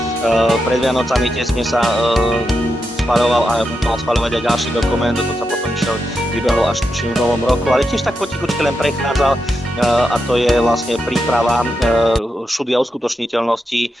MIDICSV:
0, 0, Header, 1, 7, 480
1, 0, Start_track
1, 0, Key_signature, -6, "minor"
1, 0, Tempo, 666667
1, 1794, Time_signature, 4, 2, 24, 8
1, 8779, End_track
2, 0, Start_track
2, 0, Title_t, "Hollow-body jazz guitar"
2, 0, Program_c, 0, 26
2, 0, Note_on_c, 0, 66, 81
2, 357, Note_off_c, 0, 66, 0
2, 360, Note_on_c, 0, 70, 96
2, 834, Note_on_c, 0, 68, 92
2, 851, Note_off_c, 0, 70, 0
2, 1525, Note_off_c, 0, 68, 0
2, 1555, Note_on_c, 0, 66, 77
2, 3446, Note_off_c, 0, 66, 0
2, 3725, Note_on_c, 0, 66, 76
2, 3943, Note_off_c, 0, 66, 0
2, 3962, Note_on_c, 0, 68, 81
2, 4409, Note_off_c, 0, 68, 0
2, 4442, Note_on_c, 0, 70, 83
2, 4678, Note_off_c, 0, 70, 0
2, 4681, Note_on_c, 0, 73, 93
2, 5154, Note_off_c, 0, 73, 0
2, 5157, Note_on_c, 0, 75, 96
2, 5515, Note_off_c, 0, 75, 0
2, 5518, Note_on_c, 0, 73, 96
2, 6114, Note_off_c, 0, 73, 0
2, 6116, Note_on_c, 0, 70, 83
2, 6478, Note_on_c, 0, 68, 81
2, 6486, Note_off_c, 0, 70, 0
2, 6588, Note_off_c, 0, 68, 0
2, 6598, Note_on_c, 0, 66, 70
2, 7287, Note_off_c, 0, 66, 0
2, 7558, Note_on_c, 0, 66, 79
2, 8037, Note_on_c, 0, 70, 97
2, 8050, Note_off_c, 0, 66, 0
2, 8514, Note_on_c, 0, 68, 92
2, 8530, Note_off_c, 0, 70, 0
2, 8779, Note_off_c, 0, 68, 0
2, 8779, End_track
3, 0, Start_track
3, 0, Title_t, "Clean electric guitar"
3, 0, Program_c, 1, 27
3, 230, Note_on_c, 1, 75, 64
3, 238, Note_on_c, 1, 70, 58
3, 244, Note_on_c, 1, 66, 54
3, 336, Note_off_c, 1, 75, 0
3, 340, Note_off_c, 1, 70, 0
3, 341, Note_off_c, 1, 66, 0
3, 349, Note_on_c, 1, 66, 73
3, 358, Note_on_c, 1, 70, 72
3, 364, Note_on_c, 1, 75, 84
3, 463, Note_off_c, 1, 75, 0
3, 473, Note_off_c, 1, 70, 0
3, 484, Note_off_c, 1, 66, 0
3, 711, Note_on_c, 1, 75, 62
3, 719, Note_on_c, 1, 70, 49
3, 725, Note_on_c, 1, 66, 48
3, 816, Note_off_c, 1, 75, 0
3, 820, Note_off_c, 1, 70, 0
3, 823, Note_off_c, 1, 66, 0
3, 832, Note_on_c, 1, 66, 72
3, 838, Note_on_c, 1, 70, 79
3, 845, Note_on_c, 1, 75, 75
3, 945, Note_off_c, 1, 75, 0
3, 954, Note_off_c, 1, 70, 0
3, 965, Note_off_c, 1, 66, 0
3, 1192, Note_on_c, 1, 75, 62
3, 1199, Note_on_c, 1, 70, 56
3, 1205, Note_on_c, 1, 66, 50
3, 1297, Note_off_c, 1, 75, 0
3, 1300, Note_off_c, 1, 70, 0
3, 1301, Note_off_c, 1, 66, 0
3, 1310, Note_on_c, 1, 66, 73
3, 1318, Note_on_c, 1, 70, 84
3, 1324, Note_on_c, 1, 75, 77
3, 1424, Note_off_c, 1, 75, 0
3, 1433, Note_off_c, 1, 70, 0
3, 1445, Note_off_c, 1, 66, 0
3, 1669, Note_on_c, 1, 75, 65
3, 1677, Note_on_c, 1, 70, 54
3, 1683, Note_on_c, 1, 66, 47
3, 1775, Note_off_c, 1, 75, 0
3, 1779, Note_off_c, 1, 70, 0
3, 1783, Note_off_c, 1, 66, 0
3, 1790, Note_on_c, 1, 66, 67
3, 1798, Note_on_c, 1, 70, 67
3, 1803, Note_on_c, 1, 75, 83
3, 1904, Note_off_c, 1, 75, 0
3, 1913, Note_off_c, 1, 70, 0
3, 1924, Note_off_c, 1, 66, 0
3, 2153, Note_on_c, 1, 75, 57
3, 2160, Note_on_c, 1, 70, 55
3, 2167, Note_on_c, 1, 66, 45
3, 2257, Note_off_c, 1, 75, 0
3, 2261, Note_off_c, 1, 70, 0
3, 2265, Note_off_c, 1, 66, 0
3, 2272, Note_on_c, 1, 66, 76
3, 2280, Note_on_c, 1, 70, 77
3, 2286, Note_on_c, 1, 75, 78
3, 2384, Note_off_c, 1, 75, 0
3, 2393, Note_off_c, 1, 70, 0
3, 2406, Note_off_c, 1, 66, 0
3, 2631, Note_on_c, 1, 75, 58
3, 2639, Note_on_c, 1, 70, 53
3, 2646, Note_on_c, 1, 66, 48
3, 2737, Note_off_c, 1, 75, 0
3, 2740, Note_off_c, 1, 70, 0
3, 2741, Note_off_c, 1, 66, 0
3, 2750, Note_on_c, 1, 66, 66
3, 2758, Note_on_c, 1, 70, 74
3, 2764, Note_on_c, 1, 75, 74
3, 2865, Note_off_c, 1, 75, 0
3, 2873, Note_off_c, 1, 70, 0
3, 2885, Note_off_c, 1, 66, 0
3, 3111, Note_on_c, 1, 75, 67
3, 3119, Note_on_c, 1, 70, 52
3, 3126, Note_on_c, 1, 66, 54
3, 3216, Note_off_c, 1, 75, 0
3, 3220, Note_off_c, 1, 70, 0
3, 3224, Note_off_c, 1, 66, 0
3, 3350, Note_on_c, 1, 75, 62
3, 3357, Note_on_c, 1, 70, 54
3, 3364, Note_on_c, 1, 66, 52
3, 3456, Note_off_c, 1, 75, 0
3, 3460, Note_off_c, 1, 70, 0
3, 3463, Note_off_c, 1, 66, 0
3, 3471, Note_on_c, 1, 61, 70
3, 3478, Note_on_c, 1, 66, 74
3, 3484, Note_on_c, 1, 70, 79
3, 3583, Note_off_c, 1, 70, 0
3, 3593, Note_off_c, 1, 66, 0
3, 3605, Note_off_c, 1, 61, 0
3, 3710, Note_on_c, 1, 61, 68
3, 3716, Note_on_c, 1, 66, 75
3, 3723, Note_on_c, 1, 70, 80
3, 3823, Note_off_c, 1, 70, 0
3, 3834, Note_off_c, 1, 66, 0
3, 3844, Note_off_c, 1, 61, 0
3, 4070, Note_on_c, 1, 70, 68
3, 4078, Note_on_c, 1, 66, 57
3, 4084, Note_on_c, 1, 61, 48
3, 4176, Note_off_c, 1, 70, 0
3, 4180, Note_off_c, 1, 66, 0
3, 4181, Note_off_c, 1, 61, 0
3, 4190, Note_on_c, 1, 61, 90
3, 4197, Note_on_c, 1, 66, 93
3, 4204, Note_on_c, 1, 70, 90
3, 4302, Note_off_c, 1, 70, 0
3, 4312, Note_off_c, 1, 66, 0
3, 4324, Note_off_c, 1, 61, 0
3, 4549, Note_on_c, 1, 70, 54
3, 4558, Note_on_c, 1, 66, 50
3, 4563, Note_on_c, 1, 61, 44
3, 4655, Note_off_c, 1, 70, 0
3, 4659, Note_off_c, 1, 61, 0
3, 4660, Note_off_c, 1, 66, 0
3, 4668, Note_on_c, 1, 61, 66
3, 4676, Note_on_c, 1, 66, 69
3, 4683, Note_on_c, 1, 70, 77
3, 4784, Note_off_c, 1, 70, 0
3, 4793, Note_off_c, 1, 66, 0
3, 4803, Note_off_c, 1, 61, 0
3, 5030, Note_on_c, 1, 70, 63
3, 5038, Note_on_c, 1, 66, 50
3, 5044, Note_on_c, 1, 61, 46
3, 5136, Note_off_c, 1, 70, 0
3, 5140, Note_off_c, 1, 66, 0
3, 5141, Note_off_c, 1, 61, 0
3, 5150, Note_on_c, 1, 61, 77
3, 5158, Note_on_c, 1, 66, 80
3, 5164, Note_on_c, 1, 70, 87
3, 5262, Note_off_c, 1, 70, 0
3, 5272, Note_off_c, 1, 66, 0
3, 5285, Note_off_c, 1, 61, 0
3, 5511, Note_on_c, 1, 70, 62
3, 5520, Note_on_c, 1, 66, 53
3, 5526, Note_on_c, 1, 61, 49
3, 5616, Note_off_c, 1, 70, 0
3, 5621, Note_off_c, 1, 66, 0
3, 5622, Note_off_c, 1, 61, 0
3, 5631, Note_on_c, 1, 61, 71
3, 5638, Note_on_c, 1, 66, 73
3, 5645, Note_on_c, 1, 70, 79
3, 5744, Note_off_c, 1, 70, 0
3, 5755, Note_off_c, 1, 66, 0
3, 5765, Note_off_c, 1, 61, 0
3, 5991, Note_on_c, 1, 70, 62
3, 5998, Note_on_c, 1, 66, 52
3, 6005, Note_on_c, 1, 61, 46
3, 6096, Note_off_c, 1, 70, 0
3, 6099, Note_off_c, 1, 61, 0
3, 6100, Note_off_c, 1, 66, 0
3, 6108, Note_on_c, 1, 61, 74
3, 6116, Note_on_c, 1, 66, 72
3, 6122, Note_on_c, 1, 70, 83
3, 6221, Note_off_c, 1, 70, 0
3, 6230, Note_off_c, 1, 66, 0
3, 6244, Note_off_c, 1, 61, 0
3, 6469, Note_on_c, 1, 70, 57
3, 6477, Note_on_c, 1, 66, 49
3, 6482, Note_on_c, 1, 61, 45
3, 6575, Note_off_c, 1, 70, 0
3, 6579, Note_off_c, 1, 66, 0
3, 6580, Note_off_c, 1, 61, 0
3, 6589, Note_on_c, 1, 61, 71
3, 6596, Note_on_c, 1, 66, 81
3, 6603, Note_on_c, 1, 70, 89
3, 6701, Note_off_c, 1, 70, 0
3, 6711, Note_off_c, 1, 66, 0
3, 6724, Note_off_c, 1, 61, 0
3, 6948, Note_on_c, 1, 70, 59
3, 6956, Note_on_c, 1, 66, 49
3, 6962, Note_on_c, 1, 61, 45
3, 7055, Note_off_c, 1, 70, 0
3, 7059, Note_off_c, 1, 66, 0
3, 7060, Note_off_c, 1, 61, 0
3, 7187, Note_on_c, 1, 70, 72
3, 7195, Note_on_c, 1, 66, 68
3, 7202, Note_on_c, 1, 61, 61
3, 7299, Note_off_c, 1, 61, 0
3, 7307, Note_off_c, 1, 66, 0
3, 7308, Note_on_c, 1, 61, 54
3, 7314, Note_off_c, 1, 70, 0
3, 7316, Note_on_c, 1, 66, 59
3, 7322, Note_on_c, 1, 70, 63
3, 7415, Note_off_c, 1, 61, 0
3, 7419, Note_off_c, 1, 66, 0
3, 7420, Note_off_c, 1, 70, 0
3, 7548, Note_on_c, 1, 63, 68
3, 7555, Note_on_c, 1, 66, 74
3, 7562, Note_on_c, 1, 70, 74
3, 7660, Note_off_c, 1, 70, 0
3, 7670, Note_off_c, 1, 66, 0
3, 7684, Note_off_c, 1, 63, 0
3, 7910, Note_on_c, 1, 70, 60
3, 7918, Note_on_c, 1, 66, 50
3, 7924, Note_on_c, 1, 63, 51
3, 8016, Note_off_c, 1, 70, 0
3, 8020, Note_off_c, 1, 66, 0
3, 8021, Note_off_c, 1, 63, 0
3, 8030, Note_on_c, 1, 63, 78
3, 8037, Note_on_c, 1, 66, 73
3, 8044, Note_on_c, 1, 70, 86
3, 8142, Note_off_c, 1, 70, 0
3, 8153, Note_off_c, 1, 66, 0
3, 8165, Note_off_c, 1, 63, 0
3, 8388, Note_on_c, 1, 70, 58
3, 8397, Note_on_c, 1, 66, 51
3, 8403, Note_on_c, 1, 63, 48
3, 8495, Note_off_c, 1, 70, 0
3, 8499, Note_off_c, 1, 63, 0
3, 8499, Note_off_c, 1, 66, 0
3, 8508, Note_on_c, 1, 63, 68
3, 8515, Note_on_c, 1, 66, 71
3, 8521, Note_on_c, 1, 70, 78
3, 8622, Note_off_c, 1, 70, 0
3, 8632, Note_off_c, 1, 66, 0
3, 8644, Note_off_c, 1, 63, 0
3, 8779, End_track
4, 0, Start_track
4, 0, Title_t, "FM electric piano"
4, 0, Program_c, 2, 5
4, 0, Note_on_c, 2, 58, 62
4, 0, Note_on_c, 2, 63, 57
4, 0, Note_on_c, 2, 66, 55
4, 0, Note_on_c, 2, 70, 67
4, 25, Control_c, 2, 64, 127
4, 1761, Note_off_c, 2, 58, 0
4, 1764, Note_off_c, 2, 63, 0
4, 1767, Note_off_c, 2, 66, 0
4, 1770, Note_off_c, 2, 70, 0
4, 1785, Note_on_c, 2, 58, 61
4, 1790, Note_on_c, 2, 63, 58
4, 1796, Note_on_c, 2, 65, 47
4, 1802, Note_on_c, 2, 70, 72
4, 1842, Note_off_c, 2, 65, 0
4, 1843, Note_on_c, 2, 66, 54
4, 3441, Note_off_c, 2, 58, 0
4, 3443, Note_off_c, 2, 63, 0
4, 3449, Note_off_c, 2, 70, 0
4, 3464, Note_on_c, 2, 58, 74
4, 3468, Note_off_c, 2, 66, 0
4, 3470, Note_on_c, 2, 61, 71
4, 3477, Note_on_c, 2, 66, 70
4, 3482, Control_c, 2, 64, 0
4, 3482, Note_on_c, 2, 70, 82
4, 3601, Control_c, 2, 64, 127
4, 5360, Note_off_c, 2, 58, 0
4, 5363, Note_off_c, 2, 61, 0
4, 5367, Note_off_c, 2, 66, 0
4, 5369, Note_off_c, 2, 70, 0
4, 5385, Note_on_c, 2, 58, 63
4, 5390, Note_on_c, 2, 61, 56
4, 5396, Note_on_c, 2, 66, 59
4, 5402, Note_on_c, 2, 70, 73
4, 7281, Note_off_c, 2, 58, 0
4, 7283, Note_off_c, 2, 61, 0
4, 7286, Note_off_c, 2, 66, 0
4, 7289, Note_off_c, 2, 70, 0
4, 7543, Note_on_c, 2, 58, 64
4, 7550, Note_on_c, 2, 63, 57
4, 7555, Note_on_c, 2, 66, 56
4, 7561, Note_on_c, 2, 70, 72
4, 7565, Control_c, 2, 64, 0
4, 7691, Control_c, 2, 64, 127
4, 8779, Note_off_c, 2, 58, 0
4, 8779, Note_off_c, 2, 63, 0
4, 8779, Note_off_c, 2, 66, 0
4, 8779, Note_off_c, 2, 70, 0
4, 8779, End_track
5, 0, Start_track
5, 0, Title_t, "Picked electric bass"
5, 0, Program_c, 3, 34
5, 232, Note_on_c, 3, 39, 91
5, 319, Note_off_c, 3, 39, 0
5, 353, Note_on_c, 3, 39, 87
5, 526, Note_off_c, 3, 39, 0
5, 594, Note_on_c, 3, 39, 86
5, 767, Note_off_c, 3, 39, 0
5, 832, Note_on_c, 3, 39, 93
5, 1006, Note_off_c, 3, 39, 0
5, 1073, Note_on_c, 3, 39, 86
5, 1246, Note_off_c, 3, 39, 0
5, 1314, Note_on_c, 3, 39, 87
5, 1487, Note_off_c, 3, 39, 0
5, 1557, Note_on_c, 3, 37, 77
5, 1729, Note_off_c, 3, 37, 0
5, 1795, Note_on_c, 3, 39, 99
5, 1967, Note_off_c, 3, 39, 0
5, 2153, Note_on_c, 3, 39, 91
5, 2240, Note_off_c, 3, 39, 0
5, 2272, Note_on_c, 3, 39, 85
5, 2446, Note_off_c, 3, 39, 0
5, 2515, Note_on_c, 3, 39, 80
5, 2688, Note_off_c, 3, 39, 0
5, 2751, Note_on_c, 3, 39, 94
5, 2925, Note_off_c, 3, 39, 0
5, 2993, Note_on_c, 3, 39, 91
5, 3166, Note_off_c, 3, 39, 0
5, 3236, Note_on_c, 3, 39, 86
5, 3408, Note_off_c, 3, 39, 0
5, 3474, Note_on_c, 3, 30, 87
5, 3820, Note_off_c, 3, 30, 0
5, 4070, Note_on_c, 3, 30, 92
5, 4158, Note_off_c, 3, 30, 0
5, 4191, Note_on_c, 3, 30, 95
5, 4365, Note_off_c, 3, 30, 0
5, 4430, Note_on_c, 3, 30, 86
5, 4604, Note_off_c, 3, 30, 0
5, 4671, Note_on_c, 3, 30, 96
5, 4845, Note_off_c, 3, 30, 0
5, 4912, Note_on_c, 3, 30, 87
5, 5086, Note_off_c, 3, 30, 0
5, 5151, Note_on_c, 3, 30, 87
5, 5325, Note_off_c, 3, 30, 0
5, 5395, Note_on_c, 3, 29, 80
5, 5567, Note_off_c, 3, 29, 0
5, 5633, Note_on_c, 3, 30, 98
5, 5806, Note_off_c, 3, 30, 0
5, 5990, Note_on_c, 3, 30, 83
5, 6078, Note_off_c, 3, 30, 0
5, 6110, Note_on_c, 3, 30, 97
5, 6284, Note_off_c, 3, 30, 0
5, 6350, Note_on_c, 3, 30, 92
5, 6524, Note_off_c, 3, 30, 0
5, 6590, Note_on_c, 3, 30, 97
5, 6764, Note_off_c, 3, 30, 0
5, 6831, Note_on_c, 3, 30, 85
5, 7005, Note_off_c, 3, 30, 0
5, 7070, Note_on_c, 3, 30, 87
5, 7244, Note_off_c, 3, 30, 0
5, 7309, Note_on_c, 3, 37, 81
5, 7484, Note_off_c, 3, 37, 0
5, 7553, Note_on_c, 3, 39, 91
5, 7726, Note_off_c, 3, 39, 0
5, 7910, Note_on_c, 3, 39, 94
5, 7998, Note_off_c, 3, 39, 0
5, 8030, Note_on_c, 3, 39, 89
5, 8204, Note_off_c, 3, 39, 0
5, 8269, Note_on_c, 3, 39, 96
5, 8444, Note_off_c, 3, 39, 0
5, 8510, Note_on_c, 3, 39, 97
5, 8684, Note_off_c, 3, 39, 0
5, 8751, Note_on_c, 3, 39, 83
5, 8779, Note_off_c, 3, 39, 0
5, 8779, End_track
6, 0, Start_track
6, 0, Title_t, "Muted clean electric guitar strokes"
6, 2, Note_on_c, 9, 29, 33
6, 74, Note_off_c, 9, 29, 0
6, 112, Note_on_c, 9, 29, 32
6, 184, Note_off_c, 9, 29, 0
6, 471, Note_on_c, 9, 29, 44
6, 543, Note_off_c, 9, 29, 0
6, 593, Note_on_c, 9, 29, 34
6, 665, Note_off_c, 9, 29, 0
6, 954, Note_on_c, 9, 29, 35
6, 1026, Note_off_c, 9, 29, 0
6, 1074, Note_on_c, 9, 29, 37
6, 1146, Note_off_c, 9, 29, 0
6, 1433, Note_on_c, 9, 29, 37
6, 1505, Note_off_c, 9, 29, 0
6, 1552, Note_on_c, 9, 29, 33
6, 1624, Note_off_c, 9, 29, 0
6, 1912, Note_on_c, 9, 29, 42
6, 1984, Note_off_c, 9, 29, 0
6, 2033, Note_on_c, 9, 29, 34
6, 2105, Note_off_c, 9, 29, 0
6, 2393, Note_on_c, 9, 29, 46
6, 2465, Note_off_c, 9, 29, 0
6, 2512, Note_on_c, 9, 29, 33
6, 2584, Note_off_c, 9, 29, 0
6, 2873, Note_on_c, 9, 29, 45
6, 2945, Note_off_c, 9, 29, 0
6, 2992, Note_on_c, 9, 29, 41
6, 3064, Note_off_c, 9, 29, 0
6, 3233, Note_on_c, 9, 29, 36
6, 3305, Note_off_c, 9, 29, 0
6, 3592, Note_on_c, 9, 29, 43
6, 3664, Note_off_c, 9, 29, 0
6, 3832, Note_on_c, 9, 29, 40
6, 3904, Note_off_c, 9, 29, 0
6, 3952, Note_on_c, 9, 29, 35
6, 4024, Note_off_c, 9, 29, 0
6, 4311, Note_on_c, 9, 29, 36
6, 4383, Note_off_c, 9, 29, 0
6, 4433, Note_on_c, 9, 29, 38
6, 4505, Note_off_c, 9, 29, 0
6, 4792, Note_on_c, 9, 29, 48
6, 4864, Note_off_c, 9, 29, 0
6, 4911, Note_on_c, 9, 29, 39
6, 4983, Note_off_c, 9, 29, 0
6, 5271, Note_on_c, 9, 29, 38
6, 5343, Note_off_c, 9, 29, 0
6, 5393, Note_on_c, 9, 29, 32
6, 5465, Note_off_c, 9, 29, 0
6, 5753, Note_on_c, 9, 29, 44
6, 5825, Note_off_c, 9, 29, 0
6, 5872, Note_on_c, 9, 29, 33
6, 5944, Note_off_c, 9, 29, 0
6, 6229, Note_on_c, 9, 29, 47
6, 6301, Note_off_c, 9, 29, 0
6, 6351, Note_on_c, 9, 29, 36
6, 6423, Note_off_c, 9, 29, 0
6, 6710, Note_on_c, 9, 29, 41
6, 6782, Note_off_c, 9, 29, 0
6, 6831, Note_on_c, 9, 29, 43
6, 6903, Note_off_c, 9, 29, 0
6, 7068, Note_on_c, 9, 29, 42
6, 7140, Note_off_c, 9, 29, 0
6, 7428, Note_on_c, 9, 29, 40
6, 7500, Note_off_c, 9, 29, 0
6, 7669, Note_on_c, 9, 29, 42
6, 7741, Note_off_c, 9, 29, 0
6, 7792, Note_on_c, 9, 29, 36
6, 7864, Note_off_c, 9, 29, 0
6, 8151, Note_on_c, 9, 29, 49
6, 8223, Note_off_c, 9, 29, 0
6, 8271, Note_on_c, 9, 29, 45
6, 8343, Note_off_c, 9, 29, 0
6, 8631, Note_on_c, 9, 29, 41
6, 8703, Note_off_c, 9, 29, 0
6, 8751, Note_on_c, 9, 29, 45
6, 8779, Note_off_c, 9, 29, 0
6, 8779, End_track
7, 0, Start_track
7, 0, Title_t, "Drums"
7, 115, Note_on_c, 9, 42, 60
7, 187, Note_off_c, 9, 42, 0
7, 354, Note_on_c, 9, 38, 105
7, 355, Note_on_c, 9, 42, 84
7, 426, Note_off_c, 9, 38, 0
7, 427, Note_off_c, 9, 42, 0
7, 596, Note_on_c, 9, 42, 69
7, 668, Note_off_c, 9, 42, 0
7, 833, Note_on_c, 9, 36, 85
7, 836, Note_on_c, 9, 42, 76
7, 905, Note_off_c, 9, 36, 0
7, 908, Note_off_c, 9, 42, 0
7, 1074, Note_on_c, 9, 36, 84
7, 1076, Note_on_c, 9, 42, 70
7, 1146, Note_off_c, 9, 36, 0
7, 1148, Note_off_c, 9, 42, 0
7, 1316, Note_on_c, 9, 42, 87
7, 1317, Note_on_c, 9, 38, 100
7, 1388, Note_off_c, 9, 42, 0
7, 1389, Note_off_c, 9, 38, 0
7, 1555, Note_on_c, 9, 42, 68
7, 1557, Note_on_c, 9, 36, 88
7, 1627, Note_off_c, 9, 42, 0
7, 1629, Note_off_c, 9, 36, 0
7, 1795, Note_on_c, 9, 42, 82
7, 1796, Note_on_c, 9, 36, 99
7, 1867, Note_off_c, 9, 42, 0
7, 1868, Note_off_c, 9, 36, 0
7, 2034, Note_on_c, 9, 42, 62
7, 2106, Note_off_c, 9, 42, 0
7, 2154, Note_on_c, 9, 36, 85
7, 2226, Note_off_c, 9, 36, 0
7, 2274, Note_on_c, 9, 38, 102
7, 2275, Note_on_c, 9, 42, 88
7, 2346, Note_off_c, 9, 38, 0
7, 2347, Note_off_c, 9, 42, 0
7, 2516, Note_on_c, 9, 42, 65
7, 2588, Note_off_c, 9, 42, 0
7, 2753, Note_on_c, 9, 36, 86
7, 2755, Note_on_c, 9, 42, 69
7, 2825, Note_off_c, 9, 36, 0
7, 2827, Note_off_c, 9, 42, 0
7, 2993, Note_on_c, 9, 42, 72
7, 2994, Note_on_c, 9, 36, 86
7, 3065, Note_off_c, 9, 42, 0
7, 3066, Note_off_c, 9, 36, 0
7, 3235, Note_on_c, 9, 42, 89
7, 3236, Note_on_c, 9, 38, 101
7, 3307, Note_off_c, 9, 42, 0
7, 3308, Note_off_c, 9, 38, 0
7, 3475, Note_on_c, 9, 36, 97
7, 3475, Note_on_c, 9, 42, 66
7, 3547, Note_off_c, 9, 36, 0
7, 3547, Note_off_c, 9, 42, 0
7, 3714, Note_on_c, 9, 42, 83
7, 3786, Note_off_c, 9, 42, 0
7, 3954, Note_on_c, 9, 42, 58
7, 4026, Note_off_c, 9, 42, 0
7, 4192, Note_on_c, 9, 38, 107
7, 4193, Note_on_c, 9, 42, 83
7, 4264, Note_off_c, 9, 38, 0
7, 4265, Note_off_c, 9, 42, 0
7, 4433, Note_on_c, 9, 42, 68
7, 4505, Note_off_c, 9, 42, 0
7, 4672, Note_on_c, 9, 36, 82
7, 4674, Note_on_c, 9, 42, 73
7, 4744, Note_off_c, 9, 36, 0
7, 4746, Note_off_c, 9, 42, 0
7, 4913, Note_on_c, 9, 36, 84
7, 4913, Note_on_c, 9, 42, 71
7, 4985, Note_off_c, 9, 36, 0
7, 4985, Note_off_c, 9, 42, 0
7, 5153, Note_on_c, 9, 42, 87
7, 5154, Note_on_c, 9, 38, 104
7, 5225, Note_off_c, 9, 42, 0
7, 5226, Note_off_c, 9, 38, 0
7, 5394, Note_on_c, 9, 42, 68
7, 5395, Note_on_c, 9, 36, 83
7, 5466, Note_off_c, 9, 42, 0
7, 5467, Note_off_c, 9, 36, 0
7, 5633, Note_on_c, 9, 36, 102
7, 5633, Note_on_c, 9, 42, 88
7, 5705, Note_off_c, 9, 36, 0
7, 5705, Note_off_c, 9, 42, 0
7, 5873, Note_on_c, 9, 42, 62
7, 5945, Note_off_c, 9, 42, 0
7, 6113, Note_on_c, 9, 38, 109
7, 6114, Note_on_c, 9, 42, 84
7, 6185, Note_off_c, 9, 38, 0
7, 6186, Note_off_c, 9, 42, 0
7, 6352, Note_on_c, 9, 42, 65
7, 6424, Note_off_c, 9, 42, 0
7, 6591, Note_on_c, 9, 36, 87
7, 6594, Note_on_c, 9, 42, 68
7, 6663, Note_off_c, 9, 36, 0
7, 6666, Note_off_c, 9, 42, 0
7, 6832, Note_on_c, 9, 36, 82
7, 6832, Note_on_c, 9, 42, 70
7, 6904, Note_off_c, 9, 36, 0
7, 6904, Note_off_c, 9, 42, 0
7, 7073, Note_on_c, 9, 42, 88
7, 7074, Note_on_c, 9, 38, 104
7, 7145, Note_off_c, 9, 42, 0
7, 7146, Note_off_c, 9, 38, 0
7, 7313, Note_on_c, 9, 42, 69
7, 7385, Note_off_c, 9, 42, 0
7, 7553, Note_on_c, 9, 36, 104
7, 7553, Note_on_c, 9, 42, 86
7, 7625, Note_off_c, 9, 36, 0
7, 7625, Note_off_c, 9, 42, 0
7, 7792, Note_on_c, 9, 42, 65
7, 7864, Note_off_c, 9, 42, 0
7, 8032, Note_on_c, 9, 38, 103
7, 8033, Note_on_c, 9, 42, 84
7, 8104, Note_off_c, 9, 38, 0
7, 8105, Note_off_c, 9, 42, 0
7, 8272, Note_on_c, 9, 42, 71
7, 8344, Note_off_c, 9, 42, 0
7, 8511, Note_on_c, 9, 36, 85
7, 8512, Note_on_c, 9, 42, 72
7, 8583, Note_off_c, 9, 36, 0
7, 8584, Note_off_c, 9, 42, 0
7, 8752, Note_on_c, 9, 36, 82
7, 8752, Note_on_c, 9, 42, 70
7, 8779, Note_off_c, 9, 36, 0
7, 8779, Note_off_c, 9, 42, 0
7, 8779, End_track
0, 0, End_of_file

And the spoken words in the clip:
Uh, pred Vianocami tesne sa uh, schváľoval a mal schváľovať aj ďalší dokument, dokonca potom išiel, vybehol až tuším v novom roku, ale tiež tak potichučke len prechádzal uh, a to je vlastne príprava uh, šudia uskutočniteľnosti